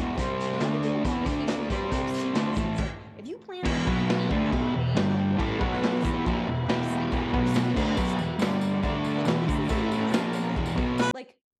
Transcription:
Already playing: E2 B2 E3
0.14 C3 G3 C4 G4 C5, kick, closed hi-hat
0.19 C4
0.40 closed hi-hat
0.52 snare
0.59 D3 A3 D4 A4 D5, snare, closed hi-hat
0.83 closed hi-hat
1.04 E3 B3 E4, kick, closed hi-hat
1.22 D3 A3 D4 A4 D5, kick, closed hi-hat
1.27 D4
1.48 snare, closed hi-hat
1.66 G3 C4 G4, kick, closed hi-hat
1.71 D4 G4 C5
1.91 C3 G3 C4, kick, closed hi-hat
2.14 closed hi-hat
2.34 D3 A3 D4, snare, closed hi-hat
2.56 A2 E3 A3, kick, closed hi-hat
2.78 kick, crash
3.63 E2 B2 E3, kick, crash
3.84 B2 F#3 B3 F#4 B4 F#5, kick
4.09 snare, crash
4.21 snare
4.30 D3 A3 D4 G4 B4 E5, kick
4.52 B2 F#3 B3, kick, crash
4.74 E2 B2
4.95 G2 D3 G3 G4 D5 G5, snare, crash
5.37 A2 E3 A3, kick, crash
5.58 B2 F#3 B3 F#4 B4 F#5, kick
5.73 snare
5.83 snare, crash
5.95 G4, snare
6.00 E3 B3 B4 E5
6.04 E4, kick
6.25 A#2 F3 A#3, kick, crash
6.47 E2 B2 E5
6.69 E2 B2 E3 G5, snare, crash
7.11 E2 B2 E3, kick, tambourine, crash
7.31 B2 F#3 B3 F#4 B4 F#5, kick
7.46 snare
7.54 snare, tambourine, crash
7.67 snare
7.74 D3 A3 D4 G4 B4 E5, kick, tambourine, crash
7.96 B2 F#3 B3, kick, tambourine, crash
8.19 E2 B2, tambourine
8.39 G2 D3 G3 D4 G4, snare, tambourine, crash
8.43 D5
8.61 tambourine
8.82 D3 A3 D4 A4 D5, kick, tambourine, crash
9.04 tambourine
9.23 E2 B2 E3 G4 B4 E5, tambourine
9.28 snare, crash
9.40 snare
9.47 D3 A3 D4 D5, kick, tambourine
9.68 A2 E3 A3 E4 A4 E5, kick, tambourine
9.72 crash
9.92 tambourine
10.00 G5
10.11 A#2 F3 A#3 F4 A#4 F5 A5, snare, tambourine, crash
10.33 tambourine
10.43 A#5
10.55 E2 B2 E3, kick, crash
10.66 tambourine
10.75 B2 F#3 B3, kick, tambourine
10.98 B4, snare, tambourine, crash

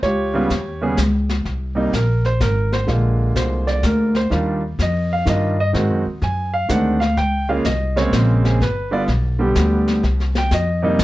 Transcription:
0.03 C#2 F4 G4 C#5, brush sweep, kick, snare
0.34 C#3 G3 B3 F4
0.50 D#2, kick, snare, hi-hat pedal
0.81 C#3 G3 B3 G#4
0.97 C#2, kick, snare, hi-hat pedal
1.29 snare
1.45 C2, brush sweep, kick, snare
1.75 C3 G3 A#3 D#4
1.93 A#1 A#4, kick, snare, hi-hat pedal
2.25 C5, snare
2.40 G#1 A#4, kick, snare, hi-hat pedal
2.72 C5, snare
2.87 A#1 D3 G#3 A#3 F4, brush sweep, kick, snare
3.36 C2 C5, kick, snare, hi-hat pedal
3.67 D5, snare
3.83 D2 A#4, kick, snare, hi-hat pedal
4.15 C5, snare
4.30 D#2 D#3 G3 D4 F4, brush sweep, kick, snare
4.79 F2 D#5, kick, snare, hi-hat pedal
5.13 F5
5.25 G2 D#3 G3 D4 F4 D#5, kick, snare, hi-hat pedal
5.60 D#5
5.73 G#2 D#3 G#3 C4 F#4, brush sweep, kick, snare
5.90 F#2
6.05 D#2
6.22 F#2 G#5, kick, snare
6.54 F5
6.69 D2 D#3 G#3 C4 D4 F#5, kick, snare, hi-hat pedal
7.00 F5, snare
7.17 C#2 G5, brush sweep, kick, snare
7.49 C#3 G#3 A#3 F4 F5
7.65 C2 D#5, kick, snare, hi-hat pedal
7.96 C#3 G#3 A#3 C4 C#5, snare
8.13 A#1 C5, kick, snare, hi-hat pedal
8.45 G#4, snare
8.60 G1 B4, brush sweep, kick, snare
8.91 D3 G3 B3 F4 D5
9.08 B1, kick, snare
9.39 D3 G3 B3 G4
9.55 D2, kick, snare, hi-hat pedal
9.88 snare
10.03 C2, brush sweep, kick, snare
10.20 snare
10.35 G5, snare
10.51 F2 D#5, kick, snare, hi-hat pedal
10.82 C3 G3 A#3 D#4
10.99 G2, kick, snare, hi-hat pedal

